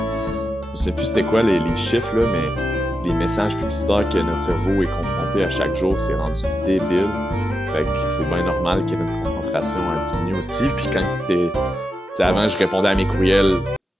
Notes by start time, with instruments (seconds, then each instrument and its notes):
Already playing: upright bass A1, cuban tres E4, flute A4, trumpet C#5
0.10 nylon-string guitar E3 A3 C#4 E4
0.27 upright bass C#2, cuban tres C#5
0.45 muted nylon-string guitar stroke
0.63 cuban tres A4
0.80 upright bass D2, nylon-string guitar E3 A3 C#4 E4
0.97 nylon-string guitar A3 C#4 E4, cuban tres D4
1.14 nylon-string guitar D3 A3 D4 F4, cuban tres D4, flute F4, trumpet A4
1.32 nylon-string guitar A3 D4 F4, cuban tres F4
1.50 nylon-string guitar D3 A3 D4 F4, cuban tres D5
1.68 upright bass G1, cuban tres A#4
1.85 flute G4, trumpet C5, muted nylon-string guitar stroke
2.02 cuban tres G4, flute A#4, trumpet D5
2.19 upright bass C2, nylon-string guitar G3 A#3 D4 G4, flute A#4, cuban tres A#4, trumpet D5
2.37 nylon-string guitar G3 A#3 D4 G4, cuban tres D5
2.54 nylon-string guitar C3 E3 G3 D4 E4, flute G4, trumpet C5
2.73 nylon-string guitar E3 G3 D4 E4, cuban tres C5
2.91 nylon-string guitar E3 G3 D4 E4
3.08 upright bass A1, flute E4, trumpet A4
3.26 muted nylon-string guitar stroke
3.45 cuban tres G4
3.61 upright bass D2, nylon-string guitar E3 G3 C#4 E4, cuban tres C#4
3.79 nylon-string guitar G3 C#4 E4
3.96 nylon-string guitar D3 A3 D4 F4, cuban tres D4, flute F4, trumpet A4
4.14 nylon-string guitar A3 D4 F4, cuban tres F4
4.31 nylon-string guitar D3 A3 D4 F4, cuban tres D5
4.49 upright bass G1, cuban tres A#4
4.67 flute G4, trumpet C5, muted nylon-string guitar stroke
4.84 cuban tres G4, flute A#4, trumpet D5
5.01 upright bass C2, nylon-string guitar G3 A#3 D4 G4, flute A#4, cuban tres A#4, trumpet D5
5.19 nylon-string guitar G3 A#3 D4 G4, cuban tres D5
5.37 nylon-string guitar C3 E3 G3 D4 E4, flute G4, trumpet C5
5.55 nylon-string guitar E3 G3 D4 E4, cuban tres C5
5.73 nylon-string guitar E3 G3 D4 E4
5.90 upright bass A1, flute A4, trumpet C#5
6.09 muted nylon-string guitar stroke
6.26 cuban tres G4
6.43 upright bass D2, nylon-string guitar E3 G3 C#4 E4, cuban tres C#4
6.61 nylon-string guitar G3 C#4 E4
6.79 nylon-string guitar D3 A3 D4 F4, cuban tres D4, flute F4, trumpet A4
6.97 nylon-string guitar A3 D4 F4, cuban tres F4
7.14 nylon-string guitar D3 A3 D4 F4, cuban tres D5
7.31 upright bass G1, cuban tres A#4
7.49 flute G4, trumpet C5, muted nylon-string guitar stroke
7.67 cuban tres G4, flute A#4, trumpet D5
7.83 upright bass C2, nylon-string guitar G3 A#3 D4 G4, cuban tres A#4, flute A#4, trumpet D5
8.02 nylon-string guitar G3 A#3 D4 G4, cuban tres D5
8.19 nylon-string guitar C3 E3 G3 D4 E4, flute G4, trumpet C5
8.37 nylon-string guitar E3 G3 D4 E4, cuban tres C5
8.54 nylon-string guitar E3 G3 D4 E4
8.72 upright bass A1, flute E4, trumpet A4
8.91 muted nylon-string guitar stroke
9.07 cuban tres G4
9.24 upright bass D2, nylon-string guitar E3 G3 C#4 E4, cuban tres C#4
9.42 nylon-string guitar G3 C#4 E4
9.60 nylon-string guitar D3 A3 D4 F4, cuban tres D4, flute F4, trumpet A4
9.78 nylon-string guitar A3 D4 F4, cuban tres F4
9.95 nylon-string guitar D3 A3 D4 F4, cuban tres D5
10.13 upright bass G1, cuban tres A#4
10.30 flute G4, trumpet C5, muted nylon-string guitar stroke
10.48 cuban tres G4, flute A#4, trumpet D5
10.65 upright bass C2, nylon-string guitar G3 A#3 D4 G4, cuban tres A#4
10.83 nylon-string guitar G3 A#3 D4 G4, flute G4, trumpet C5, cuban tres D5
11.00 upright bass C2, nylon-string guitar C4 D4 E4, cuban tres E4 G4 C5
11.19 flute G4, trumpet D5
11.54 upright bass C2, nylon-string guitar C4 D4 E4, cuban tres E4 G4 C5, flute A#4, trumpet D5
11.72 flute A4, trumpet C#5
11.91 flute F4, trumpet A4
12.08 flute A4, trumpet C#5
12.24 upright bass A1, nylon-string guitar G3 A3 C#4, cuban tres E4 G4 A4
12.42 cuban tres D4, flute F4, trumpet A4
12.60 cuban tres F4
12.78 cuban tres D5
12.95 upright bass G1, cuban tres A#4
13.13 flute G4, trumpet C5
13.31 cuban tres G4, flute A#4, trumpet D5
13.48 upright bass C2, cuban tres A#4, flute A#4, trumpet D5
13.66 flute G4, trumpet C5, cuban tres D5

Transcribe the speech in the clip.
Je me souviens plus c'était quoi les, les chiffres, là, mais les messages publicitaires que notre cerveau est confronté à chaque jour, c'est rendu débile. Fait que c'est bien normal que notre concentration a diminué aussi. Puis quand t'es... Avant, je répondais à mes courriels